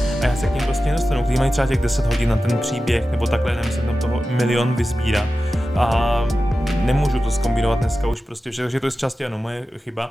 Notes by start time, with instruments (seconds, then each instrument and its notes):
Already playing: 808-style bass G1, nylon-string guitar G3, grand piano A#3 D4 F4 G4 D5, ambient pad A#4 F5 G5 D6, soft synth lead D5, impact
0.22 808-style bass G1, nylon-string guitar D#4, soft synth lead G5, closed hi-hat
0.44 808-style bass G1, grand piano A#3 D4 F4 G4 D5, nylon-string guitar F4, kick
0.60 nylon-string guitar D4, soft synth lead F5, clap, closed hi-hat
0.97 nylon-string guitar F4, closed hi-hat
1.36 nylon-string guitar D4, soft synth lead F5, closed hi-hat
1.74 808-style bass G1, nylon-string guitar A#4, soft synth lead D5, kick, closed hi-hat
2.12 nylon-string guitar F4, clap, closed hi-hat
2.34 808-style bass G2
2.49 nylon-string guitar D3, grand piano C4 D4 F#4 A4 C5, ambient pad C5 F#5 A5, closed hi-hat
2.58 grand piano D5
2.87 808-style bass D2, nylon-string guitar D3, soft synth lead C5, kick, closed hi-hat
3.25 nylon-string guitar C4, soft synth lead C5, closed hi-hat
3.47 808-style bass D2, grand piano C4 D4 F#4 A4 D5, kick
3.63 nylon-string guitar A3, soft synth lead D5, clap, closed hi-hat
4.01 nylon-string guitar A#3, closed hi-hat
4.23 nylon-string guitar C4
4.39 nylon-string guitar A3, closed hi-hat
4.77 808-style bass D2, nylon-string guitar F#4, grand piano A5, kick, closed hi-hat
5.15 nylon-string guitar C4, grand piano F#5, clap, closed hi-hat
5.53 808-style bass D2, nylon-string guitar A3, grand piano C4 D4 F#4 A4 C5 D5, kick, closed hi-hat
5.76 808-style bass D2, kick
5.91 808-style bass G1, nylon-string guitar G3, grand piano A#3 D4 F4 G4 D5, ambient pad G4 D5 A#5, soft synth lead D5, kick, closed hi-hat
6.29 808-style bass G1, nylon-string guitar F4, soft synth lead G5, closed hi-hat
6.51 808-style bass G1, grand piano A#3 D4 F4 G4 D5, kick
6.67 nylon-string guitar D4, clap, closed hi-hat
7.05 nylon-string guitar F4, closed hi-hat
7.43 nylon-string guitar D4, soft synth lead F5, closed hi-hat
7.81 808-style bass G1, nylon-string guitar A#4, soft synth lead F5, kick, closed hi-hat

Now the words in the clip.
A já se k něm prostě nedostanu, který mají třeba těch 10 hodin na ten příběh, nebo takhle, nemusím tam toho milion vysbírat. A nemůžu to zkombinovat dneska už prostě, že, že to je z části ano moje chyba.